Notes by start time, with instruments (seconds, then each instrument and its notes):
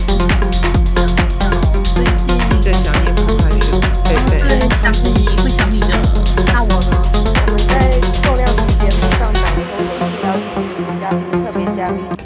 Already playing: synth drone F3 F4
0.08 sub bass F1, synth arpeggio sound G3, closed hi-hat, open hi-hat, tambourine
0.20 sub bass F1, synth arpeggio sound F3, closed hi-hat, tambourine
0.30 kick, snare, clap, closed hi-hat, tambourine
0.42 sub bass F1, synth arpeggio sound G3, cross-stick, closed hi-hat, tambourine
0.52 sub bass F1, closed hi-hat, open hi-hat, tambourine
0.64 sub bass F1, synth arpeggio sound F3, clap, closed hi-hat, tambourine
0.74 synth arpeggio sound F3, kick, closed hi-hat, tambourine
0.86 sub bass F1, closed hi-hat, tambourine
0.96 sub bass F1, synth arpeggio sound F3, cross-stick, closed hi-hat, open hi-hat, tambourine
1.08 sub bass F1, closed hi-hat, tambourine
1.18 synth arpeggio sound F3, kick, snare, clap, closed hi-hat, tambourine
1.30 sub bass F1, closed hi-hat, tambourine
1.41 sub bass F1, synth arpeggio sound G3, closed hi-hat, open hi-hat, tambourine
1.52 sub bass F1, synth arpeggio sound F3, cross-stick, closed hi-hat, tambourine
1.63 kick, closed hi-hat, tambourine
1.74 sub bass F1, synth arpeggio sound G3, closed hi-hat, tambourine
1.85 sub bass F1, closed hi-hat, open hi-hat, tambourine
1.96 sub bass F1, synth arpeggio sound F3, closed hi-hat, tambourine
2.07 synth arpeggio sound F3, kick, cross-stick, snare, clap, closed hi-hat, tambourine
2.18 sub bass F1, closed hi-hat, tambourine
2.29 sub bass F1, synth arpeggio sound F3, closed hi-hat, open hi-hat, tambourine
2.40 sub bass F1, clap, closed hi-hat, tambourine
2.50 synth arpeggio sound F#3, kick, cross-stick, closed hi-hat, tambourine
2.62 sub bass F#1, closed hi-hat, tambourine
2.73 sub bass F#1, synth arpeggio sound F#3, snare, open hi-hat, tambourine
2.84 sub bass F#1, closed hi-hat, tambourine
2.95 synth arpeggio sound F#3, kick, snare, clap, closed hi-hat, tambourine
3.06 sub bass F#1, cross-stick, closed hi-hat, tambourine
3.17 sub bass F#1, synth arpeggio sound G#3, closed hi-hat, open hi-hat, tambourine
3.29 sub bass F#1, synth arpeggio sound A3, closed hi-hat, tambourine
3.39 kick, closed hi-hat, tambourine
3.50 sub bass F#1, synth arpeggio sound G#3, snare, closed hi-hat, tambourine
3.61 sub bass F#1, cross-stick, closed hi-hat, open hi-hat, tambourine
3.73 sub bass F#1, synth arpeggio sound F#3, closed hi-hat, tambourine
3.83 synth arpeggio sound F#3, kick, snare, clap, closed hi-hat
3.95 sub bass F#1, closed hi-hat, tambourine
4.05 sub bass F#1, synth arpeggio sound F#3, closed hi-hat, open hi-hat, tambourine
4.17 sub bass F#1, cross-stick, clap, closed hi-hat, tambourine
4.27 synth arpeggio sound F#3, kick, closed hi-hat, tambourine
4.39 sub bass F#1, closed hi-hat, tambourine
4.49 sub bass F#1, synth arpeggio sound G#3, closed hi-hat, open hi-hat, tambourine
4.61 sub bass F#1, synth arpeggio sound A3, closed hi-hat, tambourine
4.71 kick, cross-stick, snare, clap, closed hi-hat, tambourine
4.83 sub bass F#1, synth arpeggio sound G#3, closed hi-hat, tambourine
4.92 sub bass F#1, closed hi-hat, open hi-hat, tambourine
5.05 sub bass F#1, synth arpeggio sound F#3, closed hi-hat, tambourine
5.15 synth arpeggio sound F#3, kick, closed hi-hat, tambourine
5.27 sub bass F#1, cross-stick, snare, closed hi-hat, tambourine
5.37 sub bass F#1, synth arpeggio sound F#3, closed hi-hat, open hi-hat, tambourine
5.49 sub bass F#1, closed hi-hat, tambourine
5.59 synth arpeggio sound F#3, kick, snare, clap, closed hi-hat, tambourine
5.71 sub bass F#1, closed hi-hat, tambourine
5.82 sub bass F#1, synth arpeggio sound G#3, cross-stick, closed hi-hat, open hi-hat, tambourine
5.93 sub bass F#1, synth arpeggio sound A3, clap, closed hi-hat, tambourine
6.04 kick, closed hi-hat, tambourine
6.15 sub bass F#1, synth arpeggio sound G#3, closed hi-hat, tambourine
6.26 sub bass F#1, snare, open hi-hat, tambourine
6.37 sub bass F#1, synth arpeggio sound F#3, cross-stick, closed hi-hat, tambourine
6.48 synth arpeggio sound F#3, kick, snare, clap, closed hi-hat, tambourine
6.59 sub bass F#1, closed hi-hat, tambourine
6.70 sub bass F#1, synth arpeggio sound F#3, closed hi-hat, open hi-hat, tambourine
6.81 sub bass F#1, closed hi-hat, tambourine
6.92 synth arpeggio sound F#3, kick, cross-stick, closed hi-hat, tambourine
7.03 sub bass F#1, snare, closed hi-hat, tambourine
7.13 sub bass F#1, synth arpeggio sound G#3, closed hi-hat, open hi-hat, tambourine
7.25 sub bass F#1, synth arpeggio sound A3, closed hi-hat, tambourine
7.36 kick, snare, clap, closed hi-hat, tambourine
7.48 sub bass F#1, synth arpeggio sound G#3, cross-stick, closed hi-hat, tambourine
7.58 sub bass F#1, snare, closed hi-hat, open hi-hat, tambourine
7.70 sub bass F#1, synth arpeggio sound F#3, snare, clap, closed hi-hat, tambourine
7.80 synth arpeggio sound F#3, kick, snare, closed hi-hat, tambourine
7.91 sub bass F#1, snare, closed hi-hat, tambourine
8.02 sub bass F#1, synth arpeggio sound F#3, cross-stick, snare, closed hi-hat, open hi-hat, tambourine
8.13 sub bass F#1, snare, closed hi-hat, tambourine
8.24 synth arpeggio sound F#3, kick, snare, clap, closed hi-hat, tambourine
8.36 sub bass F#1, closed hi-hat, tambourine
8.46 sub bass F#1, synth arpeggio sound G#3, snare, closed hi-hat, open hi-hat, tambourine
8.57 sub bass F#1, synth arpeggio sound A3, cross-stick, closed hi-hat, tambourine
8.69 kick, snare, closed hi-hat, tambourine
8.80 sub bass F#1, synth arpeggio sound G#3, snare, closed hi-hat, tambourine
8.91 sub bass F#1, snare, closed hi-hat, open hi-hat, tambourine
8.96 snare, closed hi-hat
9.02 sub bass F#1, synth arpeggio sound F#3, snare, closed hi-hat, tambourine
9.08 snare, closed hi-hat
9.13 synth arpeggio sound F#3, kick, cross-stick, snare, clap, closed hi-hat, tambourine
9.24 sub bass F#1, closed hi-hat, tambourine
9.35 sub bass F#1, synth arpeggio sound F#4, closed hi-hat, open hi-hat, tambourine
9.46 sub bass F#1, clap, closed hi-hat, tambourine
9.57 synth drone F3 F4, synth arpeggio sound F3, downlifter
9.79 synth arpeggio sound F3
10.01 synth arpeggio sound F3
10.23 synth arpeggio sound G3
10.34 synth arpeggio sound G#3
10.56 synth arpeggio sound G3
10.79 synth arpeggio sound F3
10.89 synth arpeggio sound F3
11.11 synth arpeggio sound F3
11.33 synth arpeggio sound F3
11.55 synth arpeggio sound G3
11.67 synth arpeggio sound G#3
11.89 synth arpeggio sound G3
12.11 synth arpeggio sound F3